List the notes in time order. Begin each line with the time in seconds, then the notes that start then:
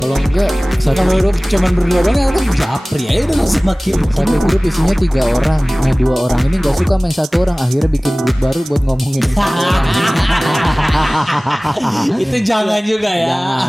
Already playing: C3 F#3 A3 F#4
0.02 open hi-hat, ride
0.15 F#1, closed hi-hat, shaker
0.26 kick, closed hi-hat, shaker
0.39 closed hi-hat, shaker
0.49 C4 F#4 A4 C5, open hi-hat, ride
0.62 F#1 C4 F#4 A4 C5, shaker
0.73 F#4, kick, clap, closed hi-hat, shaker
0.86 A4, closed hi-hat, shaker
0.96 open hi-hat, ride
1.10 F#1, shaker
1.20 kick, closed hi-hat, shaker
1.33 F#1, closed hi-hat, shaker
1.43 clap, open hi-hat, ride
1.57 F#1, closed hi-hat, shaker
1.67 kick, clap, closed hi-hat, shaker
1.80 F#1, closed hi-hat, shaker
1.91 C4 F#4 A4 C5, open hi-hat, ride
2.04 A1, closed hi-hat, shaker
2.15 A1, kick, closed hi-hat, shaker
2.28 C4 F#4 A4 C5, closed hi-hat, shaker
2.38 open hi-hat, ride
2.51 closed hi-hat, shaker
2.62 clap, closed hi-hat, shaker
2.75 closed hi-hat, shaker
2.85 open hi-hat, ride
2.99 closed hi-hat, shaker
3.09 E1, kick, closed hi-hat, sub drop, shaker
3.22 closed hi-hat, shaker
3.33 F#1, open hi-hat
3.46 E1, closed hi-hat, shaker
3.56 kick, clap, closed hi-hat, shaker
3.69 closed hi-hat, shaker
3.80 open hi-hat
3.93 E1, closed hi-hat, shaker
4.04 kick, closed hi-hat, shaker
4.17 closed hi-hat, shaker
4.27 B3 E4 G4 B4, open hi-hat
4.40 E1 B3 E4 G4 B4, shaker
4.51 kick, clap, closed hi-hat, shaker
4.64 closed hi-hat, shaker
4.74 open hi-hat
4.87 E1, shaker
4.98 kick, closed hi-hat, shaker
5.11 E1, closed hi-hat, shaker
5.22 open hi-hat
5.35 E1, closed hi-hat, shaker
5.45 kick, clap, closed hi-hat, shaker
5.58 E1, closed hi-hat, shaker
5.69 B3 E4 G4 B4, open hi-hat
5.82 E1, closed hi-hat, shaker
5.93 kick, closed hi-hat, shaker
6.06 B3 E4 G4 B4, closed hi-hat, shaker
6.16 open hi-hat
6.29 E1, shaker
6.40 kick, clap, closed hi-hat, shaker
6.53 closed hi-hat, shaker
6.63 open hi-hat
6.77 E2, shaker
6.87 kick, closed hi-hat, shaker
7.00 closed hi-hat, shaker
7.11 open hi-hat
7.24 closed hi-hat, shaker
7.34 kick, clap, closed hi-hat, shaker
7.47 closed hi-hat, shaker
7.58 open hi-hat
7.71 closed hi-hat, shaker
7.81 kick, closed hi-hat, shaker
7.95 closed hi-hat, shaker
8.05 B3 E4 G4 B4, open hi-hat
8.18 B3 E4 G4 B4, shaker
8.28 kick, clap, closed hi-hat, shaker
8.42 closed hi-hat, shaker
8.52 open hi-hat
8.66 shaker
8.76 kick, closed hi-hat, shaker
8.89 closed hi-hat, shaker
9.00 open hi-hat
9.13 closed hi-hat, shaker
9.23 kick, clap, closed hi-hat, shaker
9.36 closed hi-hat, shaker
9.47 B3 E4 G4 B4, open hi-hat
9.60 closed hi-hat, shaker
9.70 kick, closed hi-hat, shaker
9.83 B3 E4 G4 B4, closed hi-hat, shaker
9.94 B3 E4 G4 B4, open hi-hat
10.08 shaker
10.17 kick, clap, closed hi-hat, shaker
10.31 closed hi-hat, shaker
10.41 B3 E4 G4 B4, open hi-hat
10.54 closed hi-hat, shaker
10.65 E1 B3 E4 G4 B4, kick, snare
10.88 E1 B3 E4 G4 B4, kick, crash